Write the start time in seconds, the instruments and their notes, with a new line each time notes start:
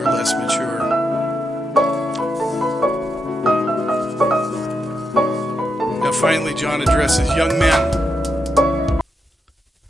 0.04 grand piano C#3 A3 E5 E6, analog synth pad C#3 E3 A3 E4
0.08 grand piano E4
0.27 grand piano F#5 F#6
0.34 grand piano C#3 A3
0.39 grand piano B3
0.48 grand piano E5 E6
0.77 grand piano C#3 A3 D#6
0.81 grand piano E4 D#5
0.91 grand piano E5 E6
1.09 grand piano C#3 A3
1.14 grand piano E4
1.74 grand piano C#3 A3 C#5 C#6
1.79 grand piano E4
2.18 grand piano B4 B5
2.40 grand piano A4 A5
2.48 grand piano C#3 A3
2.53 grand piano E4
2.61 grand piano B4 B5
2.79 grand piano C#3 A3 C#5 C#6
2.84 grand piano F#4
3.23 grand piano C#3 A3
3.28 grand piano F#4
3.43 grand piano B2 G#3 D#5 D#6, analog synth pad B2 D#3 G#3 B3
3.48 grand piano D#4
3.67 grand piano E5 E6
3.76 grand piano B2 G#3
3.80 grand piano B3
3.88 grand piano D#5 D#6
4.18 grand piano B2 G#3 C#5 C#6
4.23 grand piano D#4
4.31 grand piano D#5 D#6
4.50 grand piano B2 G#3
4.55 grand piano D#4
5.13 grand piano B2 G#3 C#5 C#6
5.18 grand piano D#4
5.59 grand piano B4 B5
5.80 grand piano A4 A5
5.87 grand piano B2 G#3
5.92 grand piano B3
6.01 grand piano B4 B5
6.19 grand piano B2 G#3 C#6
6.23 grand piano D#4 C#5
6.62 grand piano B2 G#3
6.67 grand piano B3
6.84 808-style bass C#2, grand piano C#3 E3 E5 E6, analog synth pad C#3, kick, closed hi-hat
6.89 grand piano D#4
7.08 808-style bass C#2, soft synth lead B4, grand piano F#5 F#6
7.16 808-style bass C#2, grand piano C#3 E3, kick
7.21 grand piano D#4
7.29 808-style bass C#2, soft synth lead C#5, grand piano E5 E6
7.50 808-style bass E3, cross-stick, closed hi-hat
7.58 808-style bass C#2, grand piano C#3 E3 D#5 D#6, kick
7.63 grand piano E4
7.71 grand piano E5 E6, clap, closed hi-hat
7.82 808-style bass D#2
7.90 808-style bass B1, grand piano C#3 E3, kick, closed hi-hat
7.95 grand piano D#3
8.25 closed hi-hat
8.46 closed hi-hat
8.55 grand piano C#3 E3 C#5 C#6, closed hi-hat
8.60 grand piano E4
8.78 soft synth lead D#5
8.88 808-style bass C#2, kick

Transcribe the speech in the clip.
are less mature. Now, finally, John addresses young men.